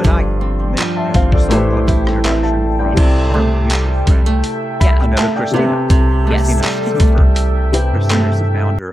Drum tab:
CC |----------------|x---------------|----------------|
HH |x---x-x-x-x-x---|x---x-x-x-x-x---|x---x-x-x-x-x---|
CP |----x-------x---|----x-------x---|----x-------x---|
SD |-----------r----|----------------|----------------|
BD |o-----oo--o-----|o-----o---o-----|o-----oo--------|